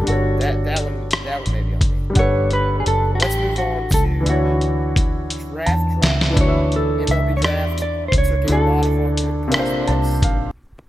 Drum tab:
HH |x-x-x-x-x-x-|x-x-x-x-x-x-|x-x-x-x-x-x-|x-x-x-x-x-x-|
SD |------r-----|------r-----|----------oo|------r-----|
BD |----------o-|o---------o-|----o-------|o---------o-|

HH |x-x-x-x-x-x-|
SD |------r-----|
BD |----------o-|